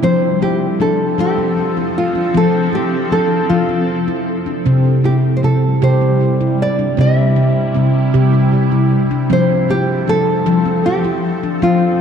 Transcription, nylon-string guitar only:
0.04 0.42 C5 medium
0.43 0.81 G4 medium
0.81 1.20 A4 medium
1.20 1.99 G4 medium
1.98 2.37 F4 medium
2.37 2.75 A4 medium
2.75 3.12 G4 medium
3.12 3.52 A4 medium
3.49 4.33 F4 medium
5.05 5.14 G4 medium
5.37 5.44 C5 medium
5.44 5.83 A4 medium
5.84 6.62 C5 medium
6.62 7.00 D5 medium
7.01 8.89 E5 medium
9.33 9.71 C5 medium
9.70 10.09 G4 medium
10.09 10.85 A4 medium
10.86 11.59 G4 medium
11.63 12.01 F4 medium

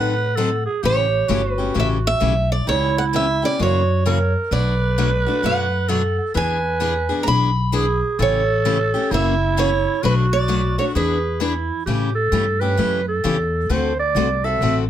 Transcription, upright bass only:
0.00 0.65 A2 medium
0.83 1.20 A1 medium
1.29 1.68 G1 medium
1.75 2.14 A1 medium
2.21 2.60 B1 medium
2.67 3.41 C#2 medium
3.59 4.33 F#2 medium
4.51 5.25 B1 medium
5.43 6.17 F#2 medium
6.35 7.09 E2 medium
7.27 8.01 B1 medium
8.19 8.92 A1 medium
9.11 9.85 F#1 medium
10.03 10.77 B1 medium
10.95 11.68 E2 medium
11.86 12.31 A2 medium
12.32 12.77 G2 medium
12.78 13.22 F#2 medium
13.24 13.68 E2 medium
13.69 14.14 D2 medium
14.15 14.60 C2 medium
14.61 14.90 A1 medium

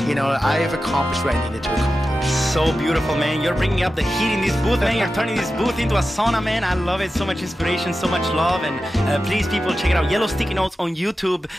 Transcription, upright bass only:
0.00 0.41 A#2 medium
0.41 0.69 G#2 medium
0.72 muted upright bass stroke soft
0.86 1.30 F2 medium
1.31 1.75 D#2 loud
1.76 2.20 C#2 loud
2.21 2.65 C2 loud
2.65 3.10 D#2 loud
3.11 3.55 B1 medium
3.56 3.84 G#1 medium
3.86 muted upright bass stroke soft
4.01 4.44 A#1 medium
4.45 4.89 C2 medium
4.90 5.34 A#1 medium
5.36 5.79 D2 loud
5.80 6.08 C2 loud
6.09 muted upright bass stroke soft
6.25 6.69 A#1 loud
6.70 7.14 D2 medium
7.15 7.59 E2 loud
7.59 8.03 F2 loud
8.04 8.48 E2 loud
8.50 8.93 F2 medium
8.95 9.39 G2 medium
9.39 9.83 E2 medium
9.84 10.12 D2 loud
10.14 muted upright bass stroke soft
10.30 10.68 C#2 medium

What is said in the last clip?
You know, I've accomplished what I needed to accomplish. So beautiful, man. You're bringing up the heat in this booth, man. You're turning this booth into a sauna, man. I love it. So much inspiration, so much love. And uh, please, people, check it out. Yellow Sticky Notes on YouTube.